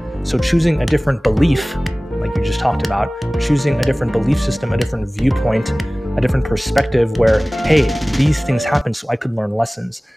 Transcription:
Already playing: F3 A#3 D#4 A4 C5
0.14 G1
0.39 F1 C5, kick
0.63 A4
0.75 A1
0.88 finger snap, kick
1.00 G1
1.25 F1, finger snap
1.37 F2 F3 A3 C4 G4 A4, kick
1.62 F3 A3 C4 A4
1.74 F1
1.86 G1 F3 A3 C4 F4, finger snap, kick
2.11 A1 A#4
2.35 A#1, kick
2.72 D2
2.85 finger snap, kick
2.97 C2
3.22 A#1, finger snap
3.34 A#2 F3 A#3 D4 A#4, kick
3.58 F3 A#3 D4 A#4 D5
3.71 A#1
3.83 D2 F3 A#3 D4 A#4, finger snap, kick
4.08 G1 G3 A#3 D4 A#4
4.32 D5, kick
4.57 A#4
4.69 G1
4.81 finger snap, kick
4.94 A#1
5.19 G1, finger snap
5.30 G2 G3 A#3 D4 A#4 C5, kick
5.55 G3 A#3 D4 A#4 C5
5.68 D2
5.79 G1 G3 A#3 D4 F4, finger snap, kick
6.05 G1 A4
6.29 F1, kick
6.66 A1
6.78 finger snap, kick
6.91 G1
7.15 F1, finger snap
7.27 F2 F3 A3 C4 A4, kick, snare
7.33 snare
7.40 snare
7.46 snare
7.52 F3 A3 C4 A4 F5, snare
7.58 snare
7.64 F1, snare
7.70 snare
7.76 G1 F3 A3 C4 A4 A5, kick, snare
7.83 snare
7.89 snare
7.95 snare
8.01 G1 F5, snare
8.07 snare
8.13 snare
8.19 snare
8.25 F2 F3 A3 C4 A4 F5, kick, snare
8.51 D5
8.75 kick, snare

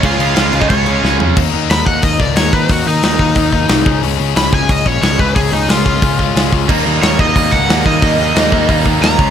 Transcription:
0.02 C#2 C#3 G#3 C#4 F4 F5, kick, crash
0.19 C#2 C#3 G#3 C#4 F4, crash
0.35 C#2 C#3 G#3 C#4 F4 F5, snare, crash
0.53 C#2 C#3 G#3 C#4 F4, crash
0.60 D#4 D#5, kick
0.69 C#2 C#3 G#3 C#4 F4 C#5, kick, crash
0.86 C#3 G#3 C#4 F4, crash
1.02 C#2 C#3 G#3 C#4 F4, snare
1.19 F2 C#3 G#3 C#4 F4, floor tom
1.36 D#2 D#3 A#3 D#4, kick, crash
1.52 D#2 D#3 A#3 D#4
1.69 D#2 D#3 A#3 D#4 B5, snare, open hi-hat
1.86 D#2 D#3 A#3 D#4 F#5, kick
2.02 D#2 D#3 A#3 D#4 D#5, kick, open hi-hat
2.19 C#2 D#3 A#3 D#4 D5, kick
2.36 D#2 D#3 A#3 D#4 C#5, snare, open hi-hat
2.53 D#2 D#3 A#3 D#4 B4, kick
2.69 D#2 D#3 A#3 D#4 F#4, kick, open hi-hat
2.86 D#2 D#3 A#3 D#4
3.03 D#2 D#3 A#3 D#4, snare, open hi-hat
3.19 D#2 D#3 A#3 D#4, kick
3.35 D#2 D#3 A#3 D#4, kick, open hi-hat
3.53 D#3 A#3 D#4, kick
3.69 C2 D#3 A#3 D#4, snare, open hi-hat
3.86 C#2 C#3 G#3 C#4, kick
4.02 C#2 C#3 G#3 C#4, open hi-hat
4.18 C#2 C#3 G#3 C#4
4.36 C#2 C#3 G#3 C#4 B5, snare, open hi-hat
4.52 C#2 C#3 G#3 C#4 G#5, kick
4.69 C#2 C#3 G#3 C#4 D#5, kick, open hi-hat
4.85 A#1 C#3 G#3 C#4 C#5, kick
5.02 C#2 C#3 G#3 C#4 C#5, snare, open hi-hat
5.19 C#2 C#3 G#3 C#4 B4, kick
5.36 C#2 C#3 G#3 C#4 G#4, kick, open hi-hat
5.52 C#2 C#3 G#3 C#4 D#4
5.69 C#2 C#3 G#3 C#4 F4, snare, open hi-hat
5.85 C#2 C#3 G#3 C#4, kick
6.02 C#2 C#3 G#3 C#4, kick, open hi-hat
6.18 C#3 G#3 C#4, kick
6.35 C#2 C#3 G#3 C#4, snare, open hi-hat
6.52 C#2 C#3 G#3 C#4, kick
6.68 D#2 D#3 G3 A#3 D#4, kick, crash
6.86 D#2 D#3 G3 A#3 D#4
7.02 D#2 D#3 G3 A#3 D#4 C#5, snare, open hi-hat
7.19 D#2 D#3 G3 A#3 D#4 D#5, kick
7.35 D#2 D#3 G3 A#3 D#4, kick, open hi-hat
7.52 C#2 D#3 G3 A#3 D#4 F#5, kick
7.69 D#2 D#3 G3 A#3 D#4, snare, open hi-hat
7.85 D#2 D#3 G3 A#3 D#4 D#5, kick
8.02 D#2 D#3 G3 A#3 D#4, kick, open hi-hat
8.19 D#2 D#3 G3 A#3 D#4
8.35 D#2 D#3 G3 A#3 D#4, snare, open hi-hat
8.51 D#2 D#3 G3 A#3 D#4, kick
8.69 D#2 D#3 G3 A#3 D#4, kick, open hi-hat
8.85 D#3 G3 A#3 D#4, kick
9.01 D#2 D#3 G3 A#3 D#4 A#5, snare, open hi-hat
9.18 C#2 C#3 G#3 C#4 F4, kick

